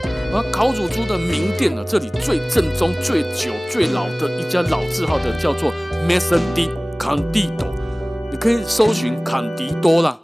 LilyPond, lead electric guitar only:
\new Staff \with { instrumentName = "Lead electric guitar" } { \time 12/8 \key e \minor \tempo 4. = 48 b'4 a'4 r8 b'8 b'4 a'8 b'4 a'8 | g'2 r1 | }